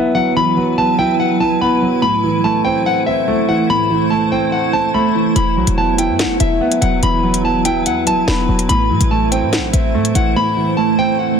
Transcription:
0.00 0.36 E3 medium
0.00 0.15 F#3 medium
0.00 1.99 F#3 medium
0.00 0.78 B3 loud
0.00 0.99 E4 medium
0.00 8.65 E4 medium
0.00 1.99 B4 medium
0.00 0.13 E5 medium
0.15 0.55 F#3 medium
0.15 0.33 F#5 medium
0.36 1.40 E3 medium
0.36 0.75 B5 loud
0.57 1.61 F#3 medium
0.78 1.60 B3 medium
0.78 0.96 A5 medium
0.99 1.39 E4 loud
0.99 1.17 G5 medium
1.20 1.38 F#5 medium
1.40 2.03 E4 medium
1.40 1.58 A5 medium
1.61 2.03 B3 medium
1.61 2.00 B5 medium
1.82 2.03 F#3 medium
2.02 3.07 A2 medium
2.02 5.33 A3 medium
2.02 5.33 C5 loud
2.02 2.42 B5 loud
2.24 3.28 E3 medium
2.44 3.26 A3 medium
2.44 2.62 A5 medium
2.65 3.05 C4 loud
2.65 2.83 G5 medium
2.86 3.04 F#5 medium
3.06 4.11 C4 medium
3.06 3.46 E5 medium
3.28 4.10 A3 loud
3.49 3.89 E3 medium
3.49 3.67 F#5 medium
3.70 4.74 A2 medium
3.70 4.09 B5 loud
3.90 4.94 E3 medium
4.10 4.93 A3 medium
4.10 4.29 A5 medium
4.32 4.72 C4 loud
4.32 4.50 G5 medium
4.52 4.70 F#5 medium
4.73 5.36 C4 medium
4.73 4.91 A5 medium
4.94 5.36 A3 loud
4.94 5.34 B5 medium
5.15 5.35 E3 medium
5.36 5.58 E1 loud
5.36 6.40 E3 medium
5.36 8.66 F#3 medium
5.36 8.66 B4 medium
5.36 5.75 B5 loud
5.36 closed hi-hat medium
5.57 5.67 B1 loud
5.57 6.61 F#3 medium
5.67 6.10 E1 loud
5.67 closed hi-hat loud
5.78 6.60 B3 medium
5.78 5.96 A5 medium
5.98 6.39 E4 medium
5.98 6.17 G5 medium
5.98 closed hi-hat medium
6.09 6.26 G2 loud
6.19 6.37 F#5 medium
6.19 snare loud
6.19 closed hi-hat medium
6.25 6.39 E1 loud
6.40 6.60 E1 loud
6.40 7.44 E4 medium
6.40 6.79 E5 medium
6.40 closed hi-hat medium
6.61 7.43 B3 loud
6.72 closed hi-hat medium
6.82 7.02 E1 loud
6.82 7.22 F#3 medium
6.82 7.00 F#5 medium
6.82 closed hi-hat medium
7.03 7.87 E1 loud
7.03 8.07 E3 medium
7.03 7.42 B5 loud
7.03 closed hi-hat medium
7.23 8.28 F#3 medium
7.34 closed hi-hat loud
7.44 8.26 B3 medium
7.44 7.63 A5 medium
7.65 8.05 E4 loud
7.65 7.83 G5 medium
7.65 closed hi-hat medium
7.86 8.08 E2 loud
7.86 8.04 F#5 medium
7.86 closed hi-hat medium
8.07 8.27 E1 loud
8.07 8.69 E4 medium
8.07 8.25 A5 medium
8.07 closed hi-hat medium
8.28 8.48 E1 loud
8.28 8.69 B3 medium
8.28 8.67 B5 medium
8.28 snare loud
8.48 8.69 E1 loud
8.48 8.69 F#3 medium
8.59 closed hi-hat medium
8.69 8.92 A1 loud
8.69 9.74 A2 medium
8.69 11.39 A3 medium
8.69 11.39 E4 medium
8.69 11.39 C5 medium
8.69 9.08 B5 loud
8.69 closed hi-hat medium
8.90 9.00 A2 loud
8.90 9.94 E3 medium
9.01 9.44 A1 loud
9.01 closed hi-hat medium
9.11 9.93 A3 medium
9.11 9.29 A5 medium
9.32 9.72 C4 loud
9.32 9.50 G5 medium
9.32 closed hi-hat medium
9.42 9.59 A2 loud
9.53 9.71 F#5 medium
9.53 snare loud
9.53 closed hi-hat medium
9.58 9.73 A1 loud
9.73 9.96 A1 loud
9.73 10.78 C4 medium
9.73 10.13 E5 medium
9.73 closed hi-hat medium
9.94 10.14 A2 medium
9.94 10.76 A3 loud
10.05 closed hi-hat medium
10.15 10.35 A1 loud
10.15 10.55 E3 medium
10.15 10.33 F#5 medium
10.15 closed hi-hat medium
10.36 11.39 A2 medium
10.36 10.75 B5 loud
10.57 11.39 E3 medium
10.77 11.39 A3 medium
10.77 10.95 A5 medium
10.98 11.39 C4 loud
10.98 11.17 G5 medium
11.19 11.37 F#5 medium

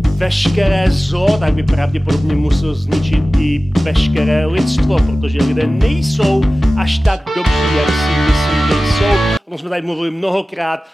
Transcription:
0.04 0.24 G1 medium
0.04 0.42 G2 medium
0.04 0.42 D3 medium
0.04 kick loud
0.04 open hi-hat soft
0.25 0.44 G1 medium
0.45 0.65 G1 medium
0.45 0.64 G2 medium
0.45 0.64 E3 medium
0.45 snare loud
0.45 open hi-hat soft
0.66 0.86 G1 medium
0.66 0.85 G2 medium
0.66 0.85 E3 medium
0.66 kick medium
0.86 1.06 F#1 medium
0.86 1.24 F#2 medium
0.86 1.24 C#3 medium
0.86 kick loud
0.86 open hi-hat soft
1.09 1.28 F#1 medium
1.27 1.48 F#1 medium
1.27 1.46 F#2 medium
1.27 1.46 D#3 medium
1.27 snare loud
1.27 open hi-hat soft
1.47 1.68 F#1 medium
1.47 1.67 F#2 medium
1.47 1.67 D#3 medium
1.47 kick medium
1.68 1.89 F#1 medium
1.68 2.06 F#2 medium
1.68 2.07 C#3 medium
1.68 kick loud
1.68 open hi-hat soft
1.91 2.10 F#1 medium
2.09 2.31 F#1 medium
2.09 2.28 F#2 medium
2.09 2.29 D#3 medium
2.09 snare loud
2.09 open hi-hat soft
2.30 2.51 C#2 medium
2.30 2.49 F#2 medium
2.30 2.49 D#3 medium
2.50 2.71 F#1 medium
2.50 2.88 F#2 medium
2.50 2.89 C#3 medium
2.50 kick medium
2.50 open hi-hat soft
2.74 2.93 F#1 medium
2.92 3.13 F#1 medium
2.92 3.11 F#2 medium
2.92 3.11 D#3 medium
2.92 snare loud
2.92 open hi-hat medium
3.13 3.33 F#1 medium
3.13 3.32 F#2 medium
3.13 3.32 D#3 medium
3.13 kick medium
3.34 3.54 F#1 medium
3.34 3.71 F#2 medium
3.34 3.71 C#3 medium
3.34 kick loud
3.34 open hi-hat soft
3.56 3.74 F#1 medium
3.75 3.94 E2 medium
3.75 3.94 F#2 medium
3.75 3.94 D#3 medium
3.75 snare loud
3.75 open hi-hat medium
3.96 4.16 D2 medium
3.96 4.15 D3 medium
3.96 4.15 A3 medium
3.96 kick loud
4.16 4.36 D2 medium
4.16 4.54 D3 medium
4.16 4.54 A3 medium
4.16 open hi-hat soft
4.38 4.57 D2 medium
4.57 4.77 D2 medium
4.57 4.76 D3 medium
4.57 4.76 B3 medium
4.57 snare loud
4.57 open hi-hat soft
4.78 4.98 D2 medium
4.78 4.96 D3 medium
4.78 4.97 B3 medium
4.78 kick medium
4.97 5.18 D2 medium
4.97 5.35 D3 medium
4.97 5.36 A3 medium
4.97 kick loud
4.97 open hi-hat soft
5.20 5.39 D2 medium
5.39 5.60 D2 medium
5.39 5.58 D3 medium
5.39 5.58 B3 medium
5.39 snare loud
5.39 open hi-hat soft
5.61 5.80 A2 medium
5.61 5.79 D3 medium
5.61 5.79 B3 medium
5.81 6.01 D2 loud
5.81 6.19 D3 medium
5.81 6.19 A3 medium
5.81 kick loud
5.81 open hi-hat soft
6.03 6.22 D2 medium
6.22 6.43 D2 medium
6.22 6.41 D3 medium
6.22 6.41 B3 medium
6.22 snare loud
6.22 open hi-hat medium
6.42 6.63 D2 medium
6.42 6.61 D3 medium
6.42 6.62 B3 medium
6.42 kick medium
6.62 6.83 D2 medium
6.62 7.00 D3 medium
6.62 7.01 A3 medium
6.62 kick loud
6.62 open hi-hat soft
6.84 7.03 D2 medium
7.05 kick loud
7.05 crash medium
7.27 7.65 A4 medium
7.45 7.81 D2 medium
7.45 7.66 D3 medium
7.45 7.67 A3 medium
7.45 7.67 D4 medium
7.45 7.67 F#4 loud
7.45 kick loud
7.45 crash loud
7.67 7.86 D3 medium
7.67 7.87 A3 medium
7.67 7.87 D4 medium
7.67 7.87 F#4 medium
7.67 open hi-hat medium
7.86 8.22 D2 medium
7.86 8.06 D3 medium
7.86 8.08 A3 medium
7.86 8.07 D4 medium
7.86 8.07 F#4 medium
7.86 8.25 F#5 medium
7.86 snare loud
7.86 open hi-hat medium
8.07 8.27 D3 medium
8.07 8.28 A3 medium
8.07 8.28 D4 loud
8.07 8.29 F#4 medium
8.07 open hi-hat soft
8.27 8.46 D2 medium
8.27 8.48 D3 medium
8.27 8.48 A3 medium
8.27 8.49 D4 medium
8.27 8.50 F#4 medium
8.27 8.70 E5 loud
8.27 kick loud
8.27 open hi-hat medium
8.49 8.68 D2 medium
8.49 8.70 D3 medium
8.49 8.70 A3 medium
8.49 8.71 D4 medium
8.49 8.71 F#4 loud
8.49 open hi-hat medium
8.70 9.11 G1 medium
8.70 8.90 D3 medium
8.70 8.90 A3 medium
8.70 8.90 D4 medium
8.70 8.91 F#4 medium
8.70 9.12 D5 medium
8.70 snare loud
8.70 open hi-hat medium
8.91 9.10 D3 medium
8.91 9.10 A3 medium
8.91 9.10 D4 medium
8.91 9.10 F#4 medium
8.91 kick medium
8.91 open hi-hat medium
9.01 kick medium
9.11 9.37 A1 loud
9.11 9.31 A2 medium
9.11 9.32 E3 medium
9.11 9.31 A3 medium
9.11 9.32 C#4 loud
9.11 9.33 A4 loud
9.11 9.37 C#5 medium
9.11 kick medium
9.11 open hi-hat medium
9.32 9.37 A2 medium
9.32 9.37 E3 medium
9.32 9.37 A3 medium
9.32 9.37 C#4 medium
9.32 9.37 A4 medium
9.32 open hi-hat medium

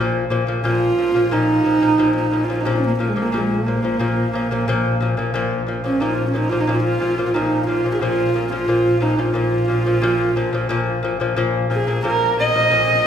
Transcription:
0.00 1.98 A#1 medium
0.00 0.23 A#2 loud
0.00 0.24 F3 loud
0.30 0.43 A#2 medium
0.30 0.44 F3 medium
0.47 0.60 A#2 medium
0.47 0.61 F3 medium
0.64 0.90 A#2 medium
0.64 0.91 F3 medium
0.64 1.34 F4 loud
0.97 1.11 A#2 medium
0.97 1.11 F3 medium
1.14 1.28 A#2 medium
1.14 1.28 F3 medium
1.31 1.58 A#2 medium
1.31 1.59 F3 medium
1.31 2.16 D#4 loud
1.64 1.78 A#2 medium
1.64 1.79 F3 medium
1.81 1.95 A#2 medium
1.81 1.95 F3 medium
1.98 7.34 A#1 medium
1.98 2.25 A#2 medium
1.98 2.26 F3 loud
2.17 2.46 D#4 medium
2.32 2.45 A#2 medium
2.32 2.46 F3 medium
2.44 2.62 F4 medium
2.48 2.62 A#2 medium
2.48 2.62 F3 medium
2.61 2.73 D#4 medium
2.65 2.92 A#2 medium
2.65 2.93 F3 loud
2.75 2.85 C#4 medium
2.87 2.96 A#3 medium
2.98 3.12 A#2 medium
2.98 3.13 F3 medium
2.98 3.11 A#3 medium
3.09 3.24 G#3 medium
3.16 3.29 A#2 medium
3.16 3.30 F3 medium
3.23 3.38 A#3 medium
3.32 3.59 A#2 medium
3.32 3.60 F3 medium
3.37 3.53 G#3 medium
3.51 5.33 A#3 medium
3.66 3.80 A#2 medium
3.66 3.80 F3 medium
3.83 3.96 A#2 medium
3.83 3.97 F3 medium
3.99 4.26 A#2 medium
3.99 4.27 F3 loud
4.34 4.47 A#2 medium
4.34 4.48 F3 medium
4.51 4.64 A#2 medium
4.51 4.64 F3 medium
4.68 4.94 A#2 loud
4.68 4.95 F3 loud
5.00 5.14 A#2 medium
5.00 5.15 F3 medium
5.17 5.31 A#2 medium
5.17 5.31 F3 medium
5.34 5.61 A#2 loud
5.34 5.61 F3 loud
5.67 5.80 A#2 medium
5.67 5.81 F3 medium
5.84 5.97 A#2 medium
5.84 5.98 F3 medium
5.84 6.02 C#4 medium
6.00 6.27 A#2 medium
6.00 6.28 F3 medium
6.00 6.15 D#4 medium
6.14 6.28 F4 medium
6.26 6.38 C#4 medium
6.34 6.47 A#2 medium
6.34 6.48 F3 medium
6.39 6.51 D#4 medium
6.50 6.65 A#2 medium
6.50 6.65 F3 medium
6.50 6.62 F4 medium
6.61 6.76 D#4 medium
6.67 6.94 A#2 medium
6.67 6.95 F3 medium
6.75 6.83 F4 medium
6.84 7.26 F4 medium
7.00 7.14 A#2 medium
7.00 7.15 F3 medium
7.18 7.32 A#2 medium
7.18 7.32 F3 medium
7.26 7.36 F4 medium
7.34 12.70 A#1 medium
7.34 7.61 A#2 medium
7.34 7.62 F3 medium
7.34 7.67 D#4 medium
7.67 7.81 A#2 medium
7.67 7.82 F3 medium
7.67 7.93 F4 medium
7.85 7.98 A#2 medium
7.85 7.99 F3 medium
7.94 8.02 G#4 medium
8.01 8.29 A#2 medium
8.01 8.29 F3 loud
8.01 8.52 F4 loud
8.34 8.48 A#2 medium
8.34 8.49 F3 medium
8.51 8.65 A#2 medium
8.51 8.66 F3 medium
8.51 9.04 F4 medium
8.68 8.95 A#2 medium
8.68 8.96 F3 medium
9.00 9.15 A#2 medium
9.00 9.16 F3 medium
9.00 9.21 D#4 medium
9.17 9.32 A#2 medium
9.17 9.32 F3 medium
9.17 11.00 F4 medium
9.34 9.62 A#2 medium
9.34 9.63 F3 medium
9.68 9.82 A#2 medium
9.68 9.83 F3 medium
9.85 9.99 A#2 medium
9.85 10.00 F3 medium
10.02 10.29 A#2 loud
10.02 10.30 F3 loud
10.36 10.50 A#2 medium
10.36 10.50 F3 medium
10.53 10.67 A#2 medium
10.53 10.67 F3 medium
10.69 10.97 A#2 loud
10.69 10.97 F3 loud
11.03 11.17 A#2 medium
11.03 11.18 F3 medium
11.20 11.34 A#2 medium
11.20 11.34 F3 medium
11.36 11.64 A#2 loud
11.36 11.64 F3 loud
11.70 11.84 A#2 medium
11.70 11.84 F3 medium
11.70 12.04 G#4 medium
11.87 12.01 A#2 medium
11.87 12.01 F3 medium
12.04 12.31 A#2 medium
12.04 12.31 F3 medium
12.04 12.37 A#4 loud
12.37 12.51 A#2 medium
12.37 12.52 F3 medium
12.37 13.06 D#5 loud
12.54 12.68 A#2 medium
12.54 12.69 F3 medium
12.70 13.06 A#1 medium
12.70 12.98 A#2 medium
12.70 12.98 F3 medium

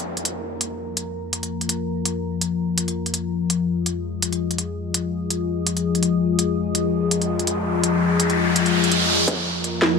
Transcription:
0.00 9.24 F3 medium
0.00 9.24 F4 medium
0.00 3.46 A#4 medium
0.00 3.48 A#5 medium
0.00 downlifter medium
0.17 closed hi-hat soft
0.25 closed hi-hat medium
0.61 closed hi-hat medium
0.97 closed hi-hat medium
1.33 closed hi-hat medium
1.43 closed hi-hat soft
1.61 closed hi-hat soft
1.69 closed hi-hat medium
2.05 closed hi-hat medium
2.41 closed hi-hat medium
2.78 closed hi-hat medium
2.88 closed hi-hat soft
3.06 closed hi-hat soft
3.14 closed hi-hat medium
3.50 9.24 G#4 medium
3.50 9.26 D#6 medium
3.50 closed hi-hat medium
3.86 closed hi-hat medium
4.22 closed hi-hat medium
4.33 closed hi-hat soft
4.51 closed hi-hat soft
4.58 closed hi-hat medium
4.94 closed hi-hat medium
5.30 closed hi-hat medium
5.67 closed hi-hat medium
5.77 closed hi-hat soft
5.95 closed hi-hat soft
6.03 closed hi-hat medium
6.39 closed hi-hat medium
6.39 riser medium
6.75 closed hi-hat medium
7.11 closed hi-hat medium
7.22 closed hi-hat soft
7.39 closed hi-hat soft
7.47 closed hi-hat medium
7.84 closed hi-hat medium
8.20 closed hi-hat medium
8.30 closed hi-hat soft
8.56 closed hi-hat medium
8.66 closed hi-hat soft
8.84 closed hi-hat soft
8.92 closed hi-hat medium
9.28 9.99 F3 medium
9.28 9.99 F4 medium
9.28 9.99 A#4 medium
9.28 9.99 A#5 medium
9.28 kick loud
9.28 closed hi-hat medium
9.28 riser medium
9.64 closed hi-hat medium
9.82 snare medium

